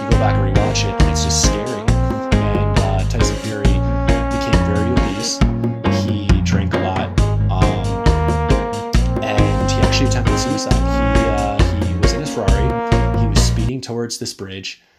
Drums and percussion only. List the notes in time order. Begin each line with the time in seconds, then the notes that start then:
0.12 kick, closed hi-hat
0.56 kick, open hi-hat, high bongo
0.78 closed hi-hat
1.00 kick, cross-stick, closed hi-hat
1.22 closed hi-hat
1.43 kick, closed hi-hat, low bongo
1.66 closed hi-hat
1.88 kick, closed hi-hat
2.10 high bongo
2.32 kick, closed hi-hat
2.55 high bongo
2.77 kick, cross-stick, closed hi-hat
2.99 closed hi-hat
3.20 kick, open hi-hat, high bongo, low bongo
3.44 closed hi-hat
3.65 kick, closed hi-hat
4.09 kick, closed hi-hat, high bongo
4.31 closed hi-hat
4.53 kick, cross-stick, closed hi-hat
4.75 closed hi-hat
4.97 kick, open hi-hat, low bongo
5.20 closed hi-hat
5.41 kick, high tom
5.64 high bongo
5.86 mid tom
6.08 high bongo
6.29 kick, mid tom
6.52 mid tom
6.74 floor tom, high bongo, low bongo
6.96 floor tom
7.18 kick, closed hi-hat
7.62 kick, closed hi-hat, high bongo
7.84 closed hi-hat
8.06 kick, cross-stick, closed hi-hat
8.28 closed hi-hat, high bongo
8.50 kick, closed hi-hat, low bongo
8.73 closed hi-hat
8.95 kick, closed hi-hat
9.16 high bongo
9.38 kick, open hi-hat, high bongo
9.61 high bongo
9.83 kick, cross-stick, closed hi-hat
10.05 closed hi-hat
10.27 kick, open hi-hat, high bongo, low bongo
10.50 closed hi-hat
10.71 kick, closed hi-hat
11.15 kick, closed hi-hat, high bongo
11.37 closed hi-hat
11.59 kick, cross-stick, closed hi-hat
11.82 closed hi-hat, high bongo
12.03 kick, closed hi-hat, low bongo
12.26 closed hi-hat
12.48 kick, closed hi-hat
12.70 high bongo
12.92 kick, cross-stick, closed hi-hat, high bongo
13.14 high bongo
13.36 kick, cross-stick, closed hi-hat
13.59 closed hi-hat